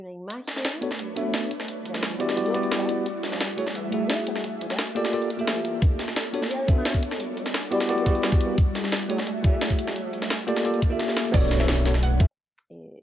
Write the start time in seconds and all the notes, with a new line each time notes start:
0.30 A3 D4 B4 C#5, closed hi-hat
0.47 snare, closed hi-hat
0.56 snare
0.65 snare, closed hi-hat
0.81 B3 D4 F#4 A4 C#5, closed hi-hat
0.91 snare
0.99 closed hi-hat
1.16 B3 D4 F#4 A4 E5, closed hi-hat
1.34 snare, closed hi-hat, open hi-hat
1.51 G3 E4 F#4 D5, closed hi-hat
1.60 snare
1.68 closed hi-hat
1.85 closed hi-hat
1.94 snare
2.03 snare, closed hi-hat
2.19 B3 E4 F#4 G4 D5, closed hi-hat
2.29 snare
2.36 B3 E4 F#4 G4 D5, closed hi-hat
2.46 closed hi-hat
2.53 B3 E4 F#4 G4 D5, closed hi-hat
2.63 closed hi-hat
2.72 snare, closed hi-hat
2.80 B3 E4 F#4 G4 D5
2.89 closed hi-hat
3.06 A3 G#4 E5, closed hi-hat
3.23 snare, closed hi-hat
3.32 snare
3.41 snare, closed hi-hat
3.57 A3 E4 F#4 G#4 C#5, closed hi-hat
3.67 snare
3.75 closed hi-hat
3.91 A3 E4 F#4 G#4 E5, closed hi-hat
4.09 snare, closed hi-hat, open hi-hat
4.27 closed hi-hat
4.36 snare
4.44 A#3 F4 G4 A4, closed hi-hat
4.61 closed hi-hat
4.70 snare
4.79 snare, closed hi-hat
4.95 A#3 F4 G4 A4 D5, closed hi-hat
5.05 snare
5.12 A#3 F4 G4 A4 D5, closed hi-hat
5.22 closed hi-hat
5.30 closed hi-hat
5.37 A#3 F4 G4 A4 E5, closed hi-hat
5.47 snare, closed hi-hat
5.65 closed hi-hat
5.82 B3 D4 C#5, kick, closed hi-hat
5.99 snare, closed hi-hat
6.08 snare
6.16 snare, closed hi-hat
6.33 B3 D4 F#4 A4 C#5, closed hi-hat
6.42 snare
6.51 closed hi-hat
6.67 B3 D4 F#4 A4 E5, kick, closed hi-hat
6.85 snare, closed hi-hat, open hi-hat
6.94 kick
7.03 G3 E4 F#4 D5, closed hi-hat
7.11 snare
7.20 closed hi-hat
7.37 closed hi-hat
7.46 snare
7.54 snare, closed hi-hat
7.71 B3 E4 F#4 G4 D5, closed hi-hat
7.80 snare
7.88 B3 E4 F#4 G4 D5, closed hi-hat
7.98 closed hi-hat
8.05 B3 E4 F#4 G4 D5, kick, closed hi-hat
8.15 closed hi-hat
8.23 snare, closed hi-hat
8.31 B3 E4 F#4 G4 D5, kick
8.41 closed hi-hat
8.58 A3 G#4 E5, kick, closed hi-hat
8.75 snare, closed hi-hat
8.84 snare
8.92 snare, closed hi-hat
9.09 A3 E4 F#4 G#4 C#5, closed hi-hat
9.18 snare
9.27 closed hi-hat
9.42 A3 E4 F#4 G#4 E5, kick, closed hi-hat
9.61 snare, closed hi-hat, open hi-hat
9.70 kick
9.79 closed hi-hat
9.87 snare
9.96 A#3 F4 G4 A4, closed hi-hat
10.13 closed hi-hat
10.22 snare
10.30 snare, closed hi-hat
10.47 A#3 F4 G4 A4 D5, closed hi-hat
10.56 snare
10.64 A#3 F4 G4 A4 D5, closed hi-hat
10.74 closed hi-hat
10.82 kick, closed hi-hat
10.89 A#3 F4 G4 A4 E5, closed hi-hat
10.99 snare, closed hi-hat
11.08 snare
11.17 snare, closed hi-hat
11.32 B1 A3 B3 D4 F#4 A4 B4 C#5 D5, kick, closed hi-hat, crash, impact
11.51 snare, closed hi-hat
11.60 E5, snare
11.68 snare, closed hi-hat
11.85 B3 D4 F#4 A4 C#5, snare, closed hi-hat
11.94 snare
12.03 F#5, closed hi-hat
12.19 E2 B3 D4 F#4 A4 E5, kick, closed hi-hat